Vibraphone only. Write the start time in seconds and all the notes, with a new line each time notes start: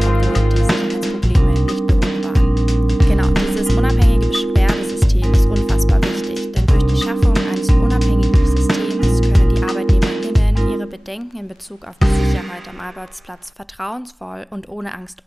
Already playing: G#3 C4 D#4 F4 A#4
1.35 G3 C4 D4 D#4 A#4
2.35 G3 C4 D4 D#4 A#4
3.00 G3 C4 D4 D#4 A#4
3.66 G#3 C4 D#4 F4 A#4
4.02 G#3 C4 D#4 F4 A#4
5.22 G#3 C4 D#4 F4 A#4
6.68 G3 C4 D4 D#4 A#4
7.69 G3 C4 D4 D#4 A#4
8.33 G3 C4 D4 D#4 A#4
8.99 G#3 C4 D#4 F4 A#4
9.35 G#3 C4 D#4 F4 A#4
10.55 G#3 C4 D#4 F4 A#4
12.01 G3 C4 D4 D#4 A#4